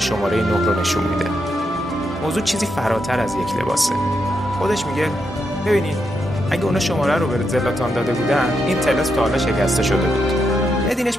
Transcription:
Already playing: double bass section C2, harp C3 D#4 G4 C5, viola section C4, violin section G4 D#5, cello section G4
0.04 harp F2
0.08 harp D4
0.12 harp G#4
0.17 harp D5
0.22 double bass section F2, viola section D4, cello section F4, violin section G#4 D5, flute F6
0.74 viola section D4, cello section D#4, violin section G#4 D5, flute D#6
1.30 double bass section F2, cello section D4, flute D6
1.88 cello section C4, viola section D4, violin section G#4 D5, flute C6
2.33 harp G2
2.38 harp D4
2.42 harp G4
2.46 harp D5, flute B5
2.51 double bass section G2, timpani G2, cello section B3
2.61 timpani G2
2.69 timpani G2
2.77 timpani G2
2.84 timpani G2
2.93 timpani G2
3.02 timpani G2
3.10 timpani G2
3.15 viola section D4, violin section G4 D5
3.20 timpani G2
3.28 timpani G2
3.36 timpani G2
3.45 timpani G2
3.53 timpani G2
3.62 timpani G2
3.70 timpani G2
3.78 timpani G2, violin section G#4
3.82 double bass section G2
3.87 timpani G2
3.96 timpani G2
4.03 timpani G2
4.11 timpani G2
4.20 timpani G2
4.29 timpani G2
4.37 timpani G2
4.45 timpani G2, viola section D4, violin section G4 D5
4.55 timpani G2
4.63 timpani G2
4.71 timpani G2
4.79 timpani G2
4.87 timpani G2
4.95 timpani G2
5.03 timpani G2
5.08 double bass section G2, violin section D5
5.12 timpani G2
5.20 timpani G2
5.28 timpani G2
5.36 timpani G2
5.43 timpani G2
5.51 timpani G2
5.58 timpani G2
5.65 timpani G2, viola section D4, violin section D5
5.70 violin section C5
5.75 timpani G2
5.82 timpani G2
5.90 timpani G2
5.97 timpani G2
6.05 timpani G2
6.13 timpani G2
6.22 timpani G2
6.30 timpani G2, double bass section G2, violin section B4
6.38 timpani G2
6.46 timpani G2
6.54 timpani G2
6.61 timpani G2
6.70 timpani G2
6.79 timpani G2
6.87 timpani G2
6.93 timpani G2, viola section D4, violin section D5
7.02 timpani G2
7.11 timpani G2
7.18 timpani G2
7.27 timpani G2
7.35 timpani G2
7.43 timpani G2
7.55 double bass section C2, cello section C3, harp C3, french horn section D#3, viola section C4 D#4, bassoon C4, violin section G4 D#5, clarinet C5, oboe D#5, flute G6
7.86 harp D#4
8.16 bassoon C4, viola section D4, harp G4, clarinet C5, flute G6
8.75 bassoon C4, viola section D#4 G4, clarinet C5, harp G5, flute G6
9.05 harp C6
9.32 french horn section F3, bassoon C4, viola section F4, violin section G#4 F5, clarinet C5, oboe F5, harp G5, flute G6
9.61 harp D#5
9.90 harp G3, french horn section G3, bassoon C4, violin section C5 G5, clarinet C5, oboe G5, flute G6
10.20 harp D#4
10.48 french horn section G#3, bassoon C4, harp G4, violin section C5 G#5, clarinet C5, oboe G#5, flute G6
10.77 harp D#5

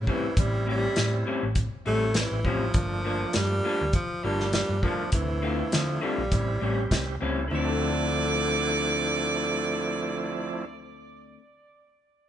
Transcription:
0.07 clean electric guitar A2 G3 C4 C#4, tenor saxophone E3, tonewheel organ G3 C4 C#4 E4, kick
0.23 muted fingered electric bass stroke
0.37 fingered electric bass A1, tonewheel organ G3 C4 C#4 E4, tenor saxophone G3, kick, closed hi-hat
0.66 clean electric guitar A2 G3 C4 C#4, tenor saxophone G3
0.96 fingered electric bass A2, snare, closed hi-hat
1.26 clean electric guitar A2 G3 C4 C#4
1.43 fingered electric bass A1
1.55 kick, closed hi-hat
1.86 fingered electric bass A1, clean electric guitar A2 G3 C4 C#4, tonewheel organ G3 C4 C#4 E4, tenor saxophone A3
2.14 tenor saxophone E3, snare, closed hi-hat
2.32 fingered electric bass A1
2.45 clean electric guitar A2 G3 C4 C#4, tenor saxophone F3, tonewheel organ G3 C4 C#4 E4, kick
2.74 fingered electric bass G1, tonewheel organ F3 A3 A#3 D4, kick, closed hi-hat
3.05 clean electric guitar G2 F3 A#3 D4
3.33 fingered electric bass G2, tenor saxophone G3, snare, closed hi-hat
3.64 clean electric guitar G2 F3 A#3 D4
3.81 fingered electric bass D2
3.93 tenor saxophone F3, kick, closed hi-hat
4.11 muted fingered electric bass stroke
4.24 fingered electric bass G1, clean electric guitar G2 F3 A#3 D4, tonewheel organ F3 A3 A#3 D4, tenor saxophone G3
4.40 snare
4.53 tenor saxophone G3, snare, closed hi-hat
4.69 fingered electric bass G2
4.83 clean electric guitar G2 F3 A#3 D4, tenor saxophone F3, tonewheel organ F3 A3 A#3 D4, kick
4.99 muted fingered electric bass stroke
5.12 fingered electric bass D2, tonewheel organ D3 A3 C4 E4, tenor saxophone E3, kick, closed hi-hat
5.42 clean electric guitar D3 A3 C4 F4
5.72 fingered electric bass D3, tenor saxophone F3, snare, closed hi-hat
6.01 clean electric guitar D3 A3 C4 F4, tenor saxophone G3
6.18 fingered electric bass A#1
6.32 fingered electric bass A1, tonewheel organ G3 C4 C#4 E4, kick, closed hi-hat
6.60 fingered electric bass A1, clean electric guitar A2 G3 C4 C#4, tonewheel organ G3 C4 C#4 G4
6.91 fingered electric bass C2, kick, snare, closed hi-hat
7.21 fingered electric bass C#2, clean electric guitar A2 G3 C4 C#4, tonewheel organ G3 C4 C#4 E4
7.48 fingered electric bass D2, clean electric guitar D3 A3, tenor saxophone D3, tonewheel organ F3 A3 C4 E4
7.54 clean electric guitar C4, harmonica D5

